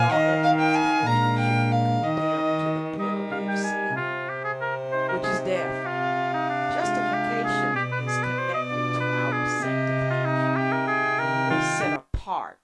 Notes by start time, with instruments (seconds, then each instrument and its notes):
Already playing: oboe F5, violin G#5
0.11 cello D#3, pipe organ D#3 D#4 A#4, violin D#5
0.43 violin F5
0.60 violin G5
0.75 violin G#5
1.06 pipe organ A#2 G#3 D4 A#4, cello A#2, violin A#5
1.39 violin G5
1.71 violin F5
2.03 cello D#3, pipe organ D#3, violin D#5, oboe D#5
2.99 cello G3, pipe organ G3 D#4 A#4, oboe D#5
3.31 oboe F5
3.48 oboe G5
3.64 oboe G#5
3.96 cello C3, pipe organ C3, oboe F4, violin C5
4.29 oboe G4
4.44 oboe G#4
4.61 oboe A#4
4.92 pipe organ D#4, oboe C5
5.09 oboe A#4
5.23 oboe G#4
5.55 oboe G4
5.86 oboe F4, violin F5
6.34 oboe D#4
6.49 oboe D4
6.81 pipe organ G#3 D4 F4, oboe F4
7.13 oboe G4
7.44 oboe G#4
7.75 cello B2, pipe organ B2, oboe G4, violin D5
7.92 oboe B4
8.07 oboe G#4
8.23 oboe B4
8.39 oboe C5
8.54 oboe D#5
8.69 pipe organ D4 F4, oboe D5
9.00 oboe B4
9.32 oboe G#4
9.63 cello C3, pipe organ C3, oboe G4, violin D#5
10.10 oboe F4
10.25 oboe D#4
10.56 pipe organ D#4, oboe G4, violin G5
10.72 oboe A#4
10.88 oboe G#4
11.19 oboe A#4
11.50 cello D#3, pipe organ D#3 D#4, oboe F4
11.81 pipe organ D3, cello D3, oboe G4